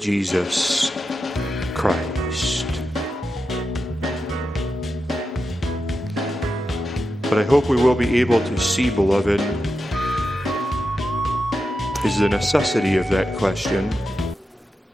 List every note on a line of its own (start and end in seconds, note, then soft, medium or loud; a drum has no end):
0.29 snare medium
0.43 snare medium
0.57 snare medium
0.70 snare medium
0.83 snare medium
0.96 snare medium
1.10 snare loud
1.23 snare medium
1.35 1.68 B1 loud
1.35 2.12 B2 medium
1.35 1.47 D#3 medium
1.35 1.47 F#3 medium
1.35 1.76 B3 medium
1.35 1.47 B3 medium
1.35 1.77 D#4 medium
1.35 1.47 F#4 medium
1.35 1.77 F#4 medium
1.35 1.77 D#5 medium
1.35 kick loud
1.35 crash medium
1.62 kick medium
1.62 closed hi-hat medium
1.75 2.08 D#2 medium
1.88 2.30 B3 medium
1.88 2.00 D#4 medium
1.88 2.30 D#4 medium
1.88 2.00 F#4 medium
1.88 2.30 F#4 medium
1.88 2.00 B4 medium
1.88 1.95 D5 medium
1.88 2.01 D#5 medium
1.88 snare loud
1.88 closed hi-hat medium
1.96 2.33 D#5 medium
2.02 closed hi-hat soft
2.15 2.37 D#2 medium
2.15 2.54 D#3 medium
2.15 2.53 F#3 medium
2.15 2.53 B3 medium
2.15 2.53 F#4 medium
2.15 kick medium
2.15 closed hi-hat medium
2.42 2.64 B1 medium
2.42 2.83 B3 medium
2.42 2.83 D#4 medium
2.42 2.84 F#4 medium
2.42 2.84 D#5 medium
2.42 kick medium
2.42 closed hi-hat medium
2.56 snare soft
2.69 3.01 D#2 medium
2.69 kick medium
2.69 closed hi-hat medium
2.95 3.07 D#4 medium
2.95 3.07 F#4 medium
2.95 3.07 B4 medium
2.95 3.07 D#5 medium
2.95 3.08 C#6 medium
2.95 snare loud
2.95 closed hi-hat medium
3.09 3.22 D#5 medium
3.09 3.22 B5 medium
3.22 3.33 A#1 medium
3.22 3.35 B4 medium
3.22 3.35 G#5 medium
3.22 open hi-hat medium
3.35 3.46 C2 medium
3.35 3.61 A#4 medium
3.35 3.61 F#5 medium
3.35 closed hi-hat soft
3.49 3.81 B1 loud
3.49 4.25 B2 medium
3.49 3.60 D#3 medium
3.49 3.61 F#3 medium
3.49 3.60 B3 medium
3.49 3.90 B3 medium
3.49 3.90 F#4 medium
3.49 3.61 F#4 medium
3.49 3.90 A4 medium
3.49 3.90 D#5 medium
3.49 closed hi-hat medium
3.75 kick medium
3.75 closed hi-hat medium
3.89 4.21 D#2 medium
4.02 4.43 B3 medium
4.02 4.14 B3 medium
4.02 4.43 F#4 medium
4.02 4.14 F#4 medium
4.02 4.44 A4 medium
4.02 4.14 A4 medium
4.02 4.44 D#5 medium
4.02 4.14 D#5 medium
4.02 snare loud
4.02 closed hi-hat medium
4.16 closed hi-hat medium
4.29 4.51 D#2 medium
4.29 4.67 D#3 medium
4.29 4.67 F#3 medium
4.29 4.67 B3 medium
4.29 4.67 F#4 medium
4.29 closed hi-hat medium
4.55 4.77 B1 medium
4.55 4.97 B3 medium
4.55 4.97 F#4 medium
4.55 4.97 A4 medium
4.55 4.97 D#5 medium
4.55 kick medium
4.55 closed hi-hat medium
4.82 5.15 D#2 medium
4.82 closed hi-hat medium
5.09 5.50 B3 medium
5.09 5.21 B3 medium
5.09 5.50 F#4 medium
5.09 5.21 F#4 medium
5.09 5.50 A4 medium
5.09 5.21 A4 medium
5.09 5.50 D#5 medium
5.09 5.21 D#5 medium
5.09 snare loud
5.09 closed hi-hat medium
5.36 5.47 B1 medium
5.36 kick medium
5.36 open hi-hat medium
5.49 5.60 F2 medium
5.49 closed hi-hat soft
5.62 5.95 E2 loud
5.62 5.74 B2 medium
5.62 5.74 E3 medium
5.62 6.39 E3 medium
5.62 5.74 G#3 medium
5.62 6.04 B3 medium
5.62 6.04 E4 medium
5.62 5.74 E4 medium
5.62 6.04 G#4 medium
5.62 6.04 E5 medium
5.62 kick loud
5.62 closed hi-hat medium
5.89 kick medium
5.89 closed hi-hat medium
6.03 6.35 G#2 medium
6.16 6.57 B3 medium
6.16 6.28 E4 medium
6.16 6.58 E4 medium
6.16 6.23 G4 medium
6.16 6.28 G#4 medium
6.16 6.28 B4 medium
6.16 6.58 E5 medium
6.16 6.28 E5 loud
6.16 snare loud
6.16 closed hi-hat medium
6.23 6.61 G#4 medium
6.29 snare soft
6.29 closed hi-hat soft
6.41 6.69 G#2 medium
6.41 6.80 B2 medium
6.41 6.80 E3 medium
6.41 6.81 G#3 medium
6.41 6.80 E4 medium
6.41 kick medium
6.41 closed hi-hat medium
6.69 6.91 E2 medium
6.69 7.11 B3 medium
6.69 7.11 E4 medium
6.69 7.11 G#4 medium
6.69 7.11 F#5 medium
6.69 kick medium
6.69 closed hi-hat medium
6.84 snare soft
6.96 7.29 G#2 medium
6.96 kick medium
6.96 closed hi-hat medium
7.23 7.65 B3 medium
7.23 7.35 E4 medium
7.23 7.65 E4 medium
7.23 7.35 G#4 medium
7.23 7.65 G#4 medium
7.23 7.35 B4 medium
7.23 7.65 E5 medium
7.23 7.35 E5 medium
7.23 snare loud
7.23 closed hi-hat medium
7.50 7.61 D#2 medium
7.50 closed hi-hat medium
7.63 7.74 E2 medium
7.63 closed hi-hat soft
7.76 8.09 D#2 loud
7.76 7.88 A#2 medium
7.76 7.88 D#3 medium
7.76 8.54 D#3 medium
7.76 7.88 F#3 medium
7.76 8.18 A#3 medium
7.76 7.88 D#4 medium
7.76 8.18 D#4 medium
7.76 8.19 F#4 medium
7.76 8.19 D#5 medium
7.76 closed hi-hat medium
8.03 kick medium
8.03 closed hi-hat medium
8.17 8.50 F#2 medium
8.30 8.72 A#3 medium
8.30 8.42 D#4 medium
8.30 8.72 D#4 medium
8.30 8.42 F#4 medium
8.30 8.72 F#4 medium
8.30 8.42 A#4 medium
8.30 8.42 D#5 loud
8.30 8.72 D#5 medium
8.30 snare loud
8.30 closed hi-hat medium
8.57 8.79 F#2 medium
8.57 8.96 D#3 medium
8.57 8.96 F#3 medium
8.57 8.96 A#3 medium
8.57 8.96 F#4 medium
8.57 kick medium
8.57 closed hi-hat medium
8.84 9.25 A#3 medium
8.84 9.26 D#4 medium
8.84 9.26 F#4 medium
8.84 9.26 D#5 medium
8.84 kick medium
8.84 closed hi-hat medium
8.98 9.09 D#2 medium
9.11 9.22 F#2 medium
9.11 closed hi-hat medium
9.24 9.35 D#2 medium
9.37 9.79 A#3 medium
9.37 9.79 D#4 medium
9.37 9.49 D#4 medium
9.37 9.79 F#4 medium
9.37 9.49 F#4 medium
9.37 9.50 A#4 medium
9.37 9.79 D#5 medium
9.37 9.50 D#5 medium
9.37 muted fingered electric bass stroke soft
9.37 snare loud
9.37 closed hi-hat medium
9.51 9.62 D#2 medium
9.64 9.86 D#3 medium
9.64 kick medium
9.64 closed hi-hat medium
9.78 snare soft
9.78 closed hi-hat medium
9.91 10.13 B1 loud
9.91 10.68 B2 medium
9.91 10.33 B3 medium
9.91 10.33 D#4 medium
9.91 10.33 F#4 medium
9.91 10.33 D#5 medium
9.91 10.42 D#6 loud
9.91 kick loud
9.91 crash medium
10.17 10.50 F#1 medium
10.17 kick medium
10.17 closed hi-hat medium
10.45 10.86 B3 medium
10.45 10.56 D#4 medium
10.45 10.86 D#4 medium
10.45 10.56 F#4 medium
10.45 10.86 F#4 medium
10.45 10.57 B4 medium
10.45 10.87 D#5 medium
10.45 10.57 D#5 loud
10.45 10.96 C#6 medium
10.45 snare loud
10.45 closed hi-hat medium
10.59 snare soft
10.72 10.82 F#1 medium
10.72 kick medium
10.72 closed hi-hat medium
10.85 11.25 G#1 medium
10.98 11.40 B3 medium
10.98 11.40 D#4 medium
10.98 11.40 F#4 medium
10.98 11.40 D#5 medium
10.98 11.54 C#6 medium
10.98 kick medium
10.98 closed hi-hat medium
11.25 11.57 A#1 medium
11.25 kick medium
11.25 closed hi-hat medium
11.52 11.93 B3 medium
11.52 11.63 D#4 medium
11.52 11.93 D#4 medium
11.52 11.64 F#4 medium
11.52 11.93 F#4 medium
11.52 11.64 B4 medium
11.52 11.94 D#5 medium
11.52 11.64 D#5 medium
11.52 12.07 B5 medium
11.52 snare loud
11.52 closed hi-hat medium
11.79 11.90 B1 medium
11.79 closed hi-hat medium
11.92 12.03 C2 medium
11.92 snare soft
12.05 12.27 B1 loud
12.05 12.82 B2 medium
12.05 12.46 B3 medium
12.05 12.46 F#4 medium
12.05 12.47 A4 medium
12.05 12.47 D#5 medium
12.05 12.34 A5 medium
12.05 closed hi-hat medium
12.31 12.64 F#1 medium
12.31 13.39 F#5 medium
12.31 kick medium
12.31 closed hi-hat medium
12.59 12.70 B3 medium
12.59 13.00 B3 medium
12.59 12.70 F#4 medium
12.59 13.00 F#4 medium
12.59 13.00 A4 medium
12.59 12.70 A4 medium
12.59 12.66 C#5 medium
12.59 12.70 D#5 medium
12.59 snare loud
12.59 closed hi-hat medium
12.66 13.03 D#5 medium
12.85 12.97 F#1 medium
12.85 closed hi-hat medium
12.98 13.31 G#1 medium
13.11 13.53 B3 medium
13.11 13.53 F#4 medium
13.11 13.54 A4 medium
13.11 13.19 D5 medium
13.11 kick medium
13.11 closed hi-hat medium
13.19 13.57 D#5 medium
13.38 13.60 A1 medium
13.38 closed hi-hat medium
13.65 13.87 B1 medium
13.65 13.77 B3 medium
13.65 13.77 F#4 medium
13.65 13.79 F#4 medium
13.65 13.77 A4 medium
13.65 13.78 D#5 medium
13.65 13.77 D#5 medium
13.65 snare loud
13.65 closed hi-hat medium
13.79 13.92 A4 medium
13.79 13.92 F#5 medium
13.91 14.14 B1 medium
13.91 14.05 C#5 medium
13.91 14.05 A5 medium
13.91 kick loud
13.91 closed hi-hat medium
14.06 14.32 D#5 medium
14.06 14.31 B5 medium
14.06 closed hi-hat soft
14.18 14.34 E2 loud
14.18 14.34 E3 medium
14.18 14.34 B3 medium
14.18 14.34 E4 medium
14.18 14.25 G4 medium
14.18 14.34 E5 medium
14.18 kick loud
14.18 closed hi-hat medium
14.25 14.34 G#4 medium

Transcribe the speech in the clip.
Jesus Christ? But I hope we will be able to see, beloved, is the necessity of that question.